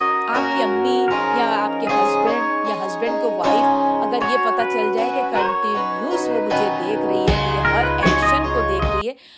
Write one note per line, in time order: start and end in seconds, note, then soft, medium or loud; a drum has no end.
0.00 0.34 C#4 soft
0.00 0.35 F#4 soft
0.00 0.34 A#4 soft
0.00 0.36 D#5 medium
0.33 1.10 F#3 medium
0.33 1.10 A#3 medium
0.33 1.11 C#4 medium
0.33 1.11 F#4 medium
0.33 1.07 A#4 medium
0.33 1.12 A#4 medium
1.08 1.88 C#3 medium
1.08 1.88 F3 medium
1.08 1.88 G#3 medium
1.08 1.89 C#4 medium
1.08 1.89 D#4 medium
1.08 1.89 A#4 medium
1.12 1.89 G#4 medium
1.87 2.28 C#3 medium
1.87 2.28 F3 medium
1.87 2.28 G#3 medium
1.87 2.27 C#4 medium
1.87 2.26 D#4 medium
1.87 2.28 G#4 medium
1.87 2.26 G#4 medium
2.27 2.63 G#3 soft
2.27 2.65 C#4 soft
2.27 2.65 D#4 soft
2.27 2.66 G#4 soft
2.27 3.00 C#5 medium
2.65 3.04 G#3 soft
2.65 3.04 C#4 soft
2.65 3.05 D#4 soft
2.65 3.04 G#4 soft
3.05 3.43 G#3 soft
3.05 3.44 C#4 soft
3.05 3.44 D#4 soft
3.05 3.43 G#4 soft
3.43 4.20 C#3 medium
3.43 4.20 F3 medium
3.43 4.20 G#3 medium
3.43 4.20 C#4 medium
3.43 4.21 D#4 medium
3.43 4.21 G#4 medium
4.20 4.96 F#3 medium
4.20 4.96 C#4 medium
4.20 4.97 F#4 medium
4.20 4.59 C#5 medium
4.59 5.32 B4 medium
4.97 5.36 F#3 medium
4.97 5.36 C#4 medium
4.97 5.35 F#4 medium
5.35 5.73 C#4 soft
5.35 5.74 F#4 soft
5.35 5.74 A#4 soft
5.35 6.35 C#5 medium
5.74 6.12 F#3 soft
5.74 6.11 C#4 soft
5.74 6.10 D#4 soft
5.74 6.09 B4 soft
6.11 6.50 F#3 soft
6.11 6.49 C#4 soft
6.11 6.50 D#4 soft
6.11 6.50 B4 soft
6.35 6.86 B4 medium
6.50 7.28 B2 medium
6.50 7.26 D#3 medium
6.50 7.27 F#3 medium
6.50 7.27 C#4 medium
6.50 7.26 D#4 medium
6.50 7.28 B4 medium
7.27 8.01 C#2 medium
7.27 7.66 C#3 medium
7.27 7.66 G#3 medium
7.27 7.66 D#4 medium
7.27 7.66 F4 medium
7.27 7.65 G#4 medium
7.27 kick medium
7.27 crash medium
7.65 8.05 F4 soft
7.65 8.05 G#4 soft
7.65 7.83 A#4 medium
7.69 8.05 D#4 soft
7.83 8.04 B4 medium
8.03 9.01 C#2 medium
8.03 8.44 C#3 medium
8.03 8.44 G#3 medium
8.03 8.44 D#4 medium
8.03 8.43 F4 medium
8.03 8.43 G#4 medium
8.03 8.22 C#5 medium
8.03 snare medium
8.22 8.40 D#5 medium
8.41 8.82 G#4 soft
8.41 8.78 C#5 medium
8.45 8.82 D#4 soft
8.45 8.83 F4 soft
8.79 9.01 G#3 soft
8.79 9.01 D#4 medium
8.79 9.01 D#5 medium
8.79 kick medium
8.84 9.01 F4 medium
8.84 9.01 G#4 medium